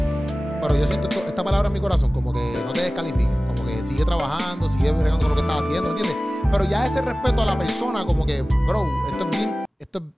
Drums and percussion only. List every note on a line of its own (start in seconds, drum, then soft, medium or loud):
0.28 closed hi-hat medium
0.69 kick loud
0.69 closed hi-hat medium
0.91 cross-stick loud
1.11 snare loud
1.11 closed hi-hat medium
1.51 kick medium
1.51 closed hi-hat medium
1.93 kick loud
1.93 closed hi-hat medium
2.75 snare loud
2.75 closed hi-hat medium
3.15 kick medium
3.57 closed hi-hat medium
3.98 kick loud
3.98 closed hi-hat medium
4.20 cross-stick loud
4.39 snare loud
4.39 closed hi-hat medium
4.80 kick medium
4.80 closed hi-hat medium
5.01 kick loud
5.21 kick loud
5.21 closed hi-hat medium
6.03 snare loud
6.03 closed hi-hat medium
6.44 kick medium
6.86 closed hi-hat medium
7.27 kick loud
7.27 closed hi-hat medium
7.48 cross-stick loud
7.68 snare loud
7.68 closed hi-hat medium
8.08 kick medium
8.08 closed hi-hat medium
8.50 kick loud
8.50 closed hi-hat medium
9.32 snare loud
9.32 closed hi-hat medium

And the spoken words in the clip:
pero yo siento esto- esta palabra en mi corazón, como que no te descalifique, como que sigue trabajando, sigue bregando con lo que estás haciendo, ¿me entiendes? Pero ya ese respeto a la persona, como que, bro, esto es bien, esto,